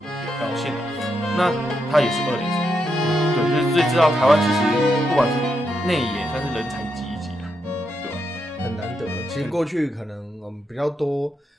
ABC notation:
X:1
M:4/4
L:1/16
Q:1/4=127
K:Db
V:1 name="Violin"
f16 | b4 a4 a2 g2 f4- | [K:F#] =f8 ^f4 g4 | a12- a2 z2 |
c2 e2 d3 c f2 e2 d2 c2 |]
V:2 name="Violin"
A2 c2 B3 A d2 c2 B2 A2 | F3 E F2 G2 A6 z2 | [K:F#] F2 A2 G3 F B2 A F G2 E2 | E4 F8 z4 |
A2 c2 A2 c2 A2 c2 A2 c2 |]
V:3 name="Viola"
D8 B,8 | A,8 F8 | [K:F#] D12 B,4 | A,12- A,2 z2 |
A,2 C2 A,2 C2 A,2 C2 A,2 C2 |]
V:4 name="Cello" clef=bass
D,4 B,,4 A,,4 C,4 | D,4 F,4 E,4 D,4 | [K:F#] B,,4 G,,4 C,4 C,4 | F,,4 D,,4 C,,4 E,,4 |
F,,4 F,,4 F,,4 F,,4 |]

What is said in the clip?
表表现了、那他也是二垒手，嗯，对，所以所以知道台湾其实不管是内野，算是人才济济啊，对吧？很难得。其实过去可能我们比较多，